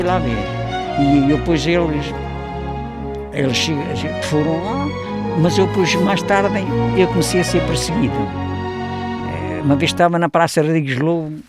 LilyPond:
<<
  \new Staff \with { instrumentName = "Violin section" } { \time 4/4 \key fis \major \tempo 4 = 145 fis''4 eis''4 dis''4 fis''4 | eis''2.~ eis''8 r8 | fis''2 ais''4 cis'''4 | aes''4 ces'''2 aes''4 |
fis''2. eis''4 | ais''2.~ ais''8 r8 | }
  \new Staff \with { instrumentName = "Violin section" } { \time 4/4 \key fis \major cis''4. fis''8 eis''4 dis''8 ais'8 | ais'4 gis'2~ gis'8 r8 | ais'4. dis''8 cis''4 ais'8 b'8~ | b'8 ais'8 aes'4 ces''4 ces''4 |
ais'4. dis''8 cis''8 b'8 ais'8 gis'8 | fis'2.~ fis'8 r8 | }
  \new Staff \with { instrumentName = "Viola section" } { \time 4/4 \key fis \major r8 <fis cis'>4 <fis cis'>8 <fis dis'>8 <fis dis'>4 <fis dis'>8 | r8 <eis cis'>8 eis4. ais8 gis4 | <ais cis'>8 <fis ais>8 <ais cis'>8 <fis ais>8 <ais cis'>8 <fis ais>8 <ais cis'>8 <fis ais>8 | <aes ces'>8 <f aes>8 <aes ces'>8 <f aes>8 <aes ces'>8 <f aes>8 <aes ces'>8 <f aes>8 |
<ais cis'>8 <fis ais>8 <ais cis'>8 <fis ais>8 <dis dis'>8 <fis fis'>8 <cis' d'>8 <b cis'>8 | <fis cis'>8 <ais fis'>8 ais4. dis'8 cis'4 | }
  \new Staff \with { instrumentName = "Cello section" } { \clef bass \time 4/4 \key fis \major ais,4 ais,4 b,4 b,4 | cis4 cis4 cis4 cis4 | fis,4 fis,4 fis,4 fis,4 | aes,4 aes,4 aes,4 aes,4 |
ais,4 ais,4 b,4 cis4 | fis,4 fis,4 fis,4 fis,4 | }
  \new Staff \with { instrumentName = "Double bass section" } { \clef bass \time 4/4 \key fis \major ais,,4 ais,,4 b,,4 b,,4 | cis,4 cis,4 cis,4 cis,4 | fis,,4 fis,,4 fis,,4 fis,,4 | aes,,4 aes,,4 aes,,4 aes,,4 |
ais,,4 ais,,4 b,,4 cis,4 | fis,,4 fis,,4 fis,,4 fis,,4 | }
>>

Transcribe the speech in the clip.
foi lá. E, e depois eles eles foram lá, mas eu depois, mais tarde, eu comecei a ser perseguido. Eh, uma vez estava na Praça Rodrigues Lobo...